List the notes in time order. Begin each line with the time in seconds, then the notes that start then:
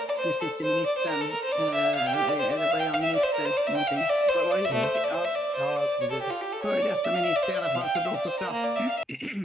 0.09 D5
0.18 C5
0.41 A4
0.64 C5
0.86 D5
0.98 C5
1.09 A#4
1.21 A4
1.32 A#4
1.45 C5
1.52 D5
1.75 E5
1.95 F5
2.08 G5
2.16 G4
2.30 D5
2.39 C5
2.52 D5
2.59 E5
2.71 F5
2.80 G5
2.94 F5
3.03 E5
3.16 D5
3.23 C5
3.34 A#4
3.45 C5
3.57 D5
3.67 E5
3.77 G5
3.87 F5
3.98 E5
4.09 D5
4.29 C5
4.51 D5
4.65 E5
4.74 A3
4.83 C5
4.95 E5
5.04 D5
5.14 C5
5.25 E5
5.35 D5
5.56 C5
5.78 D5
6.01 C#5
6.11 A4
6.22 G4
6.30 F4
6.41 G4
6.53 A4
6.63 C#5
6.83 D5
7.05 E5
7.14 F5
7.23 E5
7.36 D5
7.43 C5
7.53 D5
7.62 E5
7.75 F5
7.83 G5
7.95 F5
8.05 E5
8.17 D5
8.29 C5
8.39 A#4
8.51 A#3
8.64 D5
8.76 E5
8.88 F5
8.99 E5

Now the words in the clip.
justitieministern, eh, eller vad är han, minister någonting? Var, var det, mm. ja. ja det, före detta minister i alla fall mm. för brott och straff.